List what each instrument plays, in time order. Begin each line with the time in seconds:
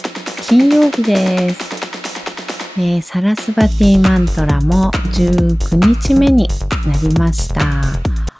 0.05 kick, snare, closed hi-hat
0.16 snare, closed hi-hat, high conga
0.27 analog synth bass A1, snare, open hi-hat
0.38 analog synth bass A1, snare, closed hi-hat
0.49 kick, snare, closed hi-hat
0.61 snare, closed hi-hat, high conga
0.72 analog synth bass A1, snare, open hi-hat
0.83 analog synth bass A1, snare, closed hi-hat
0.94 kick, snare, closed hi-hat
1.05 snare, closed hi-hat
1.16 analog synth bass A1, snare, open hi-hat
1.27 analog synth bass A1, snare, closed hi-hat
1.38 kick, snare, closed hi-hat
1.49 snare, closed hi-hat
1.60 analog synth bass A1, snare, open hi-hat
1.72 analog synth bass A1, snare, closed hi-hat, high conga
1.77 closed hi-hat
1.83 kick, snare, closed hi-hat
1.94 snare, closed hi-hat, high conga
2.05 analog synth bass A1, snare, open hi-hat
2.16 analog synth bass A1, snare, closed hi-hat
2.27 kick, snare, closed hi-hat
2.38 snare, closed hi-hat, high conga
2.49 analog synth bass A1, kick, snare, open hi-hat
2.61 analog synth bass A1, snare, closed hi-hat
3.38 snare
3.61 kick, closed hi-hat, crash
3.72 closed hi-hat
3.83 analog synth bass G1, open hi-hat
3.94 analog synth bass G1, closed hi-hat
4.05 kick, clap, closed hi-hat
4.16 closed hi-hat
4.27 analog synth bass G1, open hi-hat
4.38 analog synth bass G1, closed hi-hat
4.49 kick, closed hi-hat
4.61 closed hi-hat
4.72 analog synth bass G1, open hi-hat
4.83 analog synth bass G1, closed hi-hat
4.94 kick, clap, closed hi-hat
5.05 closed hi-hat, high conga
5.16 analog synth bass G1, open hi-hat, high conga
5.27 analog synth bass G1, closed hi-hat
5.33 closed hi-hat
5.38 kick, closed hi-hat
5.49 closed hi-hat
5.60 analog synth bass G1, open hi-hat
5.72 analog synth bass G1, closed hi-hat
5.83 kick, clap, closed hi-hat
5.94 closed hi-hat
6.05 analog synth bass G1, kick, open hi-hat
6.16 analog synth bass G1, closed hi-hat, high conga
6.27 kick, closed hi-hat
6.38 closed hi-hat
6.49 analog synth bass G1, open hi-hat
6.61 analog synth bass G1, closed hi-hat
6.72 kick, clap, closed hi-hat
6.83 closed hi-hat
6.94 analog synth bass G1, open hi-hat
7.05 analog synth bass G1, closed hi-hat
7.11 closed hi-hat
7.16 kick, closed hi-hat
7.27 closed hi-hat
7.38 analog synth bass F1, open hi-hat
7.49 analog synth bass F1, closed hi-hat
7.60 kick, clap, closed hi-hat
7.72 closed hi-hat
7.83 analog synth bass F1, open hi-hat
7.94 analog synth bass F1, closed hi-hat
8.05 kick, closed hi-hat
8.16 closed hi-hat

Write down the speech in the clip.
金曜日です。えーサラスバティマントラも19日目になりました。